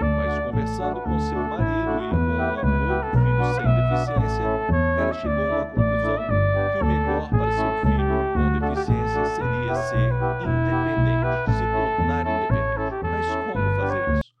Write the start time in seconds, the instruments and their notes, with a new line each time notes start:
0.01 double bass D2, flugelhorn D5
0.27 accordion A3 D4 F#4
0.52 double bass A1, flugelhorn A4
0.81 accordion A3 D4 F#4
0.93 flugelhorn B4
1.06 double bass D2, flugelhorn A4
1.34 accordion A3 D4 F#4
1.58 double bass A1, flugelhorn E4
1.86 accordion A3 D4 F#4
2.00 flugelhorn F#4
2.12 double bass E2, flugelhorn B4
2.39 accordion B3 E4 G4
2.56 flugelhorn C#5
2.63 double bass C#2, flugelhorn B4
2.89 accordion B3 E4 G4
3.03 flugelhorn A4
3.13 double bass B1, flugelhorn B4
3.40 accordion B3 D4 F#4
3.59 flugelhorn F#5
3.64 double bass B1, flugelhorn E5
3.91 accordion B3 D4 F#4
4.07 flugelhorn D5
4.16 double bass A1, flugelhorn A4
4.44 accordion A3 C#4 E4
4.69 double bass E2, flugelhorn C#5
4.97 accordion A3 C#4 E4
5.12 flugelhorn E5
5.23 double bass D2, flugelhorn D5
5.51 accordion A3 D4 E4
5.76 double bass A1, flugelhorn D5
6.03 accordion A3 D4 E4
6.18 flugelhorn E5
6.29 double bass G1, flugelhorn D5
6.55 accordion B3 D4 G4
6.81 double bass D2, flugelhorn A4
7.06 accordion B3 D4 G4
7.32 double bass A1, flugelhorn A4
7.58 accordion A3 C#4 E4
7.83 double bass C#2, flugelhorn A4
7.98 flugelhorn G4
8.09 accordion A3 C#4 E4
8.35 double bass D2, flugelhorn F#4
8.61 accordion A3 D4 F#4, flugelhorn A4
8.76 flugelhorn G4
8.88 double bass A1, flugelhorn A4
9.15 accordion A3 D4 F#4
9.41 double bass E1, flugelhorn B4
9.69 accordion B3 E4 G4
9.76 flugelhorn C#5
9.94 double bass B1
10.11 flugelhorn B4
10.21 accordion B3 E4 G4
10.45 double bass E1, flugelhorn E4
10.72 accordion B3 E4 G4
10.97 double bass B1
11.23 accordion B3 E4 G4, flugelhorn B4
11.47 double bass A1, flugelhorn A4
11.73 accordion C#4 E4 A4
11.98 double bass E2
12.25 accordion C#4 E4 A4, flugelhorn A4
12.50 double bass A1, flugelhorn C#5
12.77 accordion C#4 E4 A4, flugelhorn A4
12.91 flugelhorn G4
13.02 double bass E2, flugelhorn A4
13.29 accordion C#4 E4 A4
13.55 double bass G1, flugelhorn B4
13.81 accordion B3 D4 G4
13.90 flugelhorn C#5
14.07 double bass D2